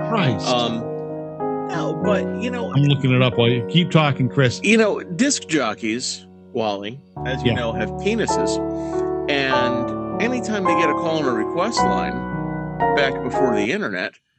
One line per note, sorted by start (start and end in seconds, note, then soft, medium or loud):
0.00 1.74 D#3 soft
0.00 2.02 F#3 soft
0.00 0.19 C4 soft
0.00 0.51 D#4 soft
0.00 0.82 A#4 soft
0.00 1.39 D#5 medium
0.00 2.06 F5 soft
0.00 2.07 F#5 medium
0.00 2.06 G#5 soft
0.00 2.07 A#5 medium
0.00 2.06 C6 soft
0.19 0.66 C4 soft
0.51 0.98 D#4 soft
0.82 1.29 A#4 soft
1.10 1.59 D#4 soft
1.40 1.91 C4 soft
1.40 2.04 G#4 medium
1.74 2.05 D#3 soft
2.01 7.10 F#2 soft
2.01 7.11 F#3 soft
2.01 7.11 C#4 soft
2.01 7.12 D#4 soft
2.01 7.12 F#4 soft
2.01 3.33 B4 soft
3.32 6.56 A#4 soft
7.16 9.49 D2 soft
7.73 8.66 F#3 soft
8.28 9.28 E4 soft
8.28 9.48 A4 soft
8.28 9.49 E5 soft
8.28 9.51 A5 medium
8.93 9.89 F#4 soft
9.51 10.46 A2 soft
9.51 10.63 D5 medium
9.51 10.63 A5 medium
9.51 10.66 D6 medium
10.12 11.01 F#3 soft
10.65 11.57 E4 soft
10.65 11.74 C5 medium
10.65 11.74 G#5 medium
10.65 11.78 C6 medium
11.23 11.78 F#4 soft
11.77 13.66 B1 soft
11.77 12.79 B4 medium
11.77 12.79 F#5 medium
11.77 12.82 B5 medium
12.32 13.14 D#3 soft
12.80 13.66 C#4 soft
12.80 13.31 A#4 medium
12.80 13.30 F5 medium
12.80 13.33 A#5 medium
13.34 13.66 F#4 soft
13.34 13.66 G#4 soft
13.34 13.66 D#5 soft
13.34 13.66 G#5 medium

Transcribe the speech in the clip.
Right. Um, no, but you know, I'm looking it up while you keep talking, Chris. you know, disc jockeys, Wally, as you Yeah. know, have penises, and anytime they get a call on a request line, back before the internet,